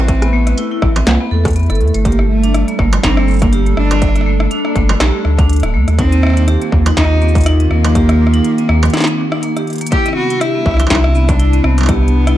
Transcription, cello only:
Already playing: C4
0.33 B3
0.58 A3
2.05 A#3
2.30 A3
2.79 A#3
3.04 C4
3.42 A#3
3.77 D4
5.99 C4
6.97 D#4
7.71 A#3
9.92 G4
10.16 F#4
10.41 E4
10.90 E4
11.29 D4
11.64 C4
11.89 B3

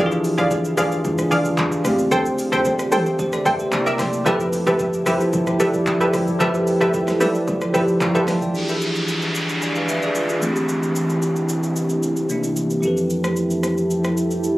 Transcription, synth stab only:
Already playing: G#4 D5 F5
0.38 G#4 D5 F5
0.77 G#4 D5 F5
1.31 G#4 D5 F5
2.11 A4 C5 G5
2.52 A4 C5 G5
2.92 A4 C5 G5
3.45 A4 C5 G5
3.86 A#4 D5 E5
4.26 G4 A4 B4 E5
4.66 G4 A4 B4 E5
5.06 G4 A4 B4 E5
5.60 G4 A4 B4 E5
6.00 G4 A4 B4 E5
6.40 G4 A4 B4 E5
6.80 G4 A4 B4 E5
7.20 G4 A4 B4 E5
7.74 G4 A4 B4 E5
8.15 G4 A4 B4 E5

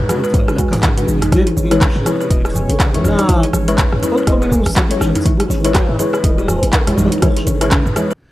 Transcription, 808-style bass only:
0.34 G#2
0.72 G#2
1.07 G#1
1.57 G#1
1.96 G#2
2.31 D#1
2.70 G#1
3.04 G#1
3.53 G#1
3.92 G#2
4.27 D#1
4.66 G#1
5.01 G#1
5.50 G#1
5.89 G#2
6.24 D#1
6.63 G#1
6.98 G#1
7.47 G#1
7.86 G#2

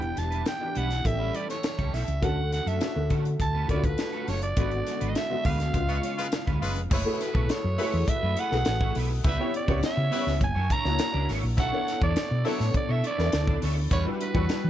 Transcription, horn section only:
5.89 G#3 F4 B4
6.18 G#3 F4 B4
6.62 G#3 F4 B4
6.92 G#3 E4 B4
7.79 G#3 E4 B4
9.24 G3 E4 B4
10.12 G3 E4 B4
11.57 F#3 E4 A4
12.45 F#3 E4 A4
13.91 G3 F#4 B4

